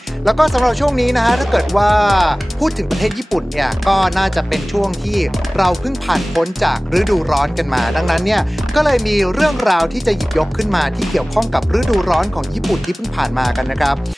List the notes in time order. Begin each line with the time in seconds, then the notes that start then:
0.07 D#1, closed hi-hat
0.27 D#1, closed hi-hat
0.48 D#1, kick, closed hi-hat
0.58 finger snap, closed hi-hat
0.68 F#1
0.78 kick
0.88 closed hi-hat
0.99 A#1
1.08 closed hi-hat
1.29 C#2, snare, closed hi-hat
1.60 closed hi-hat
1.69 A#1, closed hi-hat
1.80 kick
1.89 kick, closed hi-hat
2.10 D#1, kick, closed hi-hat
2.20 finger snap, closed hi-hat
2.30 F#1
2.41 finger snap, kick
2.50 closed hi-hat
2.71 closed hi-hat
2.91 snare, closed hi-hat
3.11 finger snap
3.22 closed hi-hat
3.31 D#1, closed hi-hat
3.52 D#1, closed hi-hat
3.72 D#1, kick, closed hi-hat
3.83 finger snap, closed hi-hat
3.92 F#1
4.03 finger snap, kick
4.12 closed hi-hat
4.23 A#1
4.33 finger snap, closed hi-hat
4.53 D#1, snare, closed hi-hat
4.73 A#1
4.84 closed hi-hat
4.94 D#1, closed hi-hat
5.04 kick
5.14 C#2, kick, closed hi-hat
5.34 D#1, kick, closed hi-hat
5.45 finger snap, closed hi-hat
5.54 F#1
5.65 finger snap, kick
5.75 closed hi-hat
5.95 closed hi-hat
6.15 snare, closed hi-hat
6.35 finger snap
6.46 closed hi-hat
6.56 D#1, closed hi-hat
6.76 D#1, closed hi-hat
6.96 D#1, kick, closed hi-hat
7.07 finger snap, closed hi-hat
7.16 F#1
7.27 kick
7.37 closed hi-hat
7.47 A#1
7.57 closed hi-hat
7.77 C#2, snare, closed hi-hat
8.08 closed hi-hat
8.18 A#1, closed hi-hat
8.28 kick
8.38 kick, closed hi-hat
8.58 D#1, kick, closed hi-hat
8.69 finger snap, closed hi-hat
8.79 F#1
8.89 finger snap, kick
8.99 closed hi-hat
9.19 closed hi-hat
9.39 snare, closed hi-hat
9.60 finger snap
9.70 closed hi-hat
9.80 D#1, closed hi-hat
10.00 D#1, closed hi-hat
10.21 D#1, kick, closed hi-hat
10.31 finger snap, closed hi-hat
10.41 F#1
10.51 kick
10.61 closed hi-hat
10.72 A#1
10.81 closed hi-hat
11.02 D#1, snare, closed hi-hat
11.12 D#1
11.32 closed hi-hat
11.42 closed hi-hat
11.53 D#2, kick
11.62 kick, closed hi-hat
11.83 D#1, kick, closed hi-hat
11.93 finger snap, closed hi-hat
12.03 F#1
12.14 finger snap, kick
12.23 closed hi-hat
12.44 closed hi-hat
12.64 snare, closed hi-hat
12.84 finger snap
12.95 closed hi-hat
13.04 D#1, closed hi-hat
13.25 D#1, closed hi-hat
13.45 D#1, kick, closed hi-hat
13.55 finger snap, closed hi-hat
13.65 F#1
13.76 kick
13.86 closed hi-hat
13.96 A#1
14.06 closed hi-hat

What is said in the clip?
แล้วก็สำหรับช่วงนี้นะฮะถ้าเกิดว่าพูดถึงประเทศญี่ปุ่นเนี่ยก็น่าจะเป็นช่วงที่เราเพิ่งผ่านพ้นจากฤดูร้อนกันมา ดังนั้นเนี่ยก็เลยมีเรื่องราวที่จะหยิบยกขึ้นมาที่เกี่ยวข้องกับฤดูร้อนของญี่ปุ่นที่เพิ่งผ่านมากันนะครับ